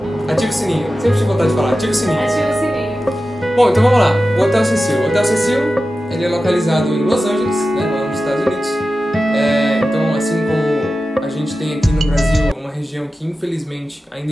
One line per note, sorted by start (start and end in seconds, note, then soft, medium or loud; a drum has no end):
0.00 1.04 G#2 medium
0.00 1.38 B3 soft
0.00 0.71 D#4 medium
0.00 0.37 G#4 medium
0.04 shaker medium
0.21 shaker soft
0.37 2.06 G#4 medium
0.37 cross-stick medium
0.37 shaker soft
0.71 1.72 D#4 soft
0.71 shaker medium
0.88 shaker soft
1.05 3.73 G#2 medium
1.05 1.22 G#4 medium
1.39 2.73 B3 medium
1.39 1.75 F#4 medium
1.39 shaker medium
1.56 shaker soft
1.72 2.38 D#4 medium
1.72 2.06 G#4 medium
1.72 cross-stick medium
2.06 3.07 G#4 medium
2.06 3.04 D#5 medium
2.40 3.40 D#4 medium
2.74 4.07 B3 soft
2.74 shaker medium
2.90 shaker soft
3.07 4.75 G#4 medium
3.07 cross-stick medium
3.07 shaker soft
3.24 shaker soft
3.41 4.41 D#4 medium
3.41 3.57 B4 medium
3.41 shaker medium
3.74 6.44 G#2 medium
3.74 4.38 B4 loud
4.08 5.42 B3 medium
4.08 shaker medium
4.41 5.08 D#4 medium
4.41 5.05 C#5 loud
4.41 cross-stick medium
4.41 shaker soft
4.75 5.77 G#4 medium
4.75 shaker medium
5.08 6.09 D#4 medium
5.08 6.06 B4 medium
5.43 6.51 B3 medium
5.43 shaker medium
5.61 shaker soft
5.77 7.45 G#4 medium
5.77 cross-stick medium
5.77 shaker soft
6.03 shaker soft
6.10 6.51 D#4 medium
6.10 shaker medium
6.28 shaker soft
6.44 9.12 A3 medium
6.44 6.61 G#4 medium
6.78 8.11 C#4 medium
6.78 7.82 F#4 medium
6.78 shaker medium
6.96 shaker soft
7.12 7.79 E4 medium
7.12 cross-stick medium
7.12 shaker soft
7.45 8.46 G#4 medium
7.45 shaker medium
7.63 shaker soft
7.79 8.79 E4 medium
7.79 9.16 G#4 medium
8.12 9.46 C#4 medium
8.12 shaker medium
8.30 shaker soft
8.46 11.96 G#4 medium
8.46 cross-stick medium
8.46 shaker soft
8.80 9.80 E4 medium
8.80 shaker medium
8.97 shaker soft
9.13 11.83 A3 medium
9.13 9.84 E5 loud
9.13 shaker soft
9.32 shaker soft
9.47 10.81 C#4 medium
9.47 shaker medium
9.66 shaker soft
9.80 10.48 E4 medium
9.80 10.14 C#5 medium
9.80 cross-stick medium
9.80 shaker soft
9.99 shaker soft
10.15 11.46 A4 medium
10.15 shaker medium
10.33 shaker soft
10.48 11.49 E4 medium
10.48 shaker soft
10.82 11.90 C#4 medium
11.00 shaker soft
11.17 cross-stick medium
11.17 shaker soft
11.33 shaker soft
11.50 12.17 E4 medium
11.50 shaker medium
11.67 shaker soft
11.83 12.52 E1 loud
11.83 12.52 E3 medium
11.83 kick loud
11.83 closed hi-hat medium
11.83 shaker soft
12.01 closed hi-hat soft
12.01 claves medium
12.17 12.52 D#4 medium
12.17 12.52 E5 loud
12.17 shaker medium
12.34 kick medium
12.34 closed hi-hat soft
12.34 shaker soft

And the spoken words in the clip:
Ativa o sininho. Sempre tive vontade de falar, ativa o sininho. Ativa o sininho. Bom, então vamos lá. O Hotel Cecil. O Hotel Cecil, ele é localizado em Los Angeles, né, nos Estados Unidos. É, então, assim como a gente tem aqui no Brasil uma região que infelizmente ainda